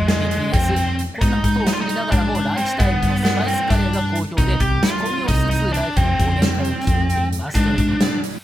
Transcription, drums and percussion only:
0.08 snare loud
0.08 closed hi-hat medium
0.31 closed hi-hat medium
0.54 kick loud
0.54 closed hi-hat medium
0.76 snare soft
0.76 closed hi-hat medium
0.99 closed hi-hat medium
1.21 kick loud
1.21 closed hi-hat medium
1.44 kick medium
1.44 closed hi-hat medium
1.67 snare loud
1.67 closed hi-hat medium
1.89 closed hi-hat medium
2.12 kick loud
2.12 closed hi-hat medium
2.35 closed hi-hat medium
2.58 closed hi-hat medium
2.80 kick loud
2.80 closed hi-hat medium
3.03 kick medium
3.03 snare soft
3.03 closed hi-hat medium
3.25 snare loud
3.25 closed hi-hat medium
3.48 closed hi-hat soft
3.70 kick medium
3.70 closed hi-hat medium
3.93 closed hi-hat medium
4.16 closed hi-hat medium
4.38 kick loud
4.38 closed hi-hat medium
4.60 kick medium
4.60 closed hi-hat medium
4.83 snare loud
4.83 closed hi-hat medium
5.06 closed hi-hat medium
5.28 kick loud
5.28 closed hi-hat medium
5.51 closed hi-hat medium
5.74 closed hi-hat medium
5.97 kick loud
5.97 closed hi-hat medium
6.20 kick medium
6.20 closed hi-hat medium
6.42 snare loud
6.42 closed hi-hat medium
6.65 closed hi-hat medium
6.87 kick medium
6.87 closed hi-hat medium
7.10 closed hi-hat medium
7.33 closed hi-hat soft
7.55 kick medium
7.55 closed hi-hat medium
7.78 kick medium
7.78 closed hi-hat medium
8.01 snare loud
8.01 closed hi-hat medium
8.24 closed hi-hat medium

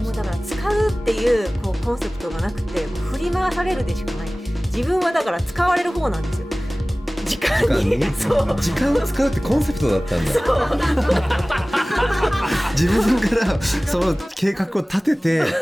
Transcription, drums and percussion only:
0.14 open hi-hat medium
0.24 snare soft
0.33 kick loud
0.33 open hi-hat medium
0.51 snare loud
0.51 open hi-hat medium
0.70 snare medium
0.70 open hi-hat medium
0.80 kick loud
0.89 kick loud
0.89 open hi-hat medium
1.08 snare loud
1.08 open hi-hat medium
1.18 snare loud
1.18 open hi-hat medium
1.27 snare loud
1.27 open hi-hat medium
1.45 snare medium
1.45 open hi-hat medium
1.55 kick loud
1.64 kick loud
1.64 open hi-hat medium
1.74 snare medium
1.83 kick loud
1.83 open hi-hat medium
2.02 snare loud
2.02 open hi-hat medium
2.20 snare soft
2.20 open hi-hat medium
2.30 snare soft
2.39 kick loud
2.39 open hi-hat medium
2.49 closed hi-hat soft
2.58 kick loud
2.58 open hi-hat medium
2.68 snare soft
2.77 snare loud
2.77 open hi-hat medium
2.86 snare soft
2.95 snare soft
2.95 open hi-hat medium
3.14 open hi-hat medium
3.24 snare soft
3.33 kick loud
3.33 open hi-hat medium
3.51 snare loud
3.51 open hi-hat medium
3.70 snare medium
3.70 open hi-hat medium
3.80 kick loud
3.89 kick loud
3.89 open hi-hat medium
4.08 snare loud
4.08 open hi-hat medium
4.18 snare soft
4.27 snare soft
4.27 open hi-hat medium
4.45 open hi-hat medium
4.55 snare soft
4.64 kick loud
4.64 open hi-hat medium
4.74 snare medium
4.83 kick loud
4.83 open hi-hat medium
5.02 snare loud
5.02 open hi-hat medium
5.20 snare loud
5.20 open hi-hat medium
5.39 kick loud
5.39 open hi-hat medium
5.49 closed hi-hat soft
5.58 kick loud
5.58 open hi-hat medium
5.68 snare soft
5.77 snare loud
5.77 open hi-hat medium
5.86 snare soft
5.95 open hi-hat medium
6.14 open hi-hat medium
6.24 snare soft
6.33 kick loud
6.33 open hi-hat medium
6.51 snare loud
6.51 open hi-hat medium
6.70 snare medium
6.70 open hi-hat medium
6.80 kick loud
6.89 kick loud
6.89 open hi-hat medium
7.08 snare loud
7.08 open hi-hat medium
7.17 snare loud
7.17 open hi-hat medium
7.26 snare loud
7.26 open hi-hat medium
7.45 snare medium
7.45 open hi-hat medium
7.55 kick loud
7.64 kick loud
7.64 open hi-hat medium
7.74 snare medium
7.83 kick loud
7.83 open hi-hat medium
8.02 snare loud
8.02 open hi-hat medium
8.20 snare soft
8.20 open hi-hat medium
8.30 snare soft
8.39 kick loud
8.39 open hi-hat medium
8.49 closed hi-hat soft
8.58 kick loud
8.58 open hi-hat medium
8.68 snare soft
8.77 snare loud
8.77 open hi-hat medium
8.87 snare soft
8.95 snare soft
8.95 open hi-hat medium
9.14 open hi-hat medium
9.24 snare soft
9.33 kick loud
9.33 open hi-hat medium
9.43 closed hi-hat soft
9.52 kick medium
9.52 open hi-hat medium
9.61 kick loud
9.61 open hi-hat medium
9.70 closed hi-hat soft
9.80 kick medium
9.80 open hi-hat medium
9.89 snare soft
9.89 open hi-hat medium
10.08 open hi-hat medium
10.18 snare medium
10.27 snare loud
10.27 open hi-hat medium
10.45 snare medium
10.45 open hi-hat medium
10.55 kick loud
10.83 snare loud
10.83 open hi-hat medium
11.02 snare soft
11.02 open hi-hat medium
11.11 snare loud
11.11 open hi-hat medium
11.30 snare soft
11.30 open hi-hat medium
11.39 kick loud
11.39 open hi-hat medium
11.49 closed hi-hat soft
11.58 kick loud
11.58 open hi-hat medium
11.68 snare soft
11.76 snare loud
11.76 open hi-hat medium
11.86 snare soft
11.95 open hi-hat medium
12.14 open hi-hat medium
12.24 snare soft
12.33 kick loud
12.33 open hi-hat medium
12.51 snare loud
12.51 open hi-hat medium
12.70 snare medium
12.70 open hi-hat medium
12.80 kick loud
12.89 kick loud
12.89 open hi-hat medium
13.08 snare loud
13.08 open hi-hat medium
13.17 snare loud
13.17 open hi-hat medium
13.26 snare loud
13.26 open hi-hat medium
13.45 snare medium
13.45 open hi-hat medium
13.55 kick loud
13.64 kick loud
13.64 open hi-hat medium
13.74 snare medium
13.83 kick loud
13.83 open hi-hat medium
14.01 snare loud
14.01 open hi-hat medium
14.20 snare medium
14.20 open hi-hat medium

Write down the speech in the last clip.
もうんだから使うっていうこうコンセプトがなくてもう振り回されるでしかない自分はだから使われる方なんですよ。時間時に間に？そう。時間を使うってコンセプトだったんだ。自分からその計画を立てて